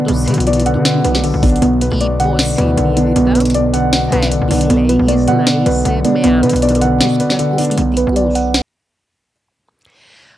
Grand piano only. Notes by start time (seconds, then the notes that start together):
Already playing: B2 D3 D4
0.09 B2
0.27 B2
0.47 B2
0.66 D3
0.85 B2
1.05 B2
1.24 D3
1.43 D4
1.62 B2
1.81 B2
2.01 B2
2.20 D3
2.39 B2
2.58 B2
2.77 D3
2.97 D4
3.16 B2
3.35 B2
3.55 B2
3.73 D3
3.93 B2
4.12 B2
4.32 D3
4.51 D4
4.70 B2
4.89 B2
5.08 B2
5.28 D3
5.47 B2
5.66 B2
5.85 D3
6.05 D4
6.24 B2
6.43 B2
6.62 B2
6.81 D3
7.01 B2
7.20 B2
7.39 D3
7.58 D4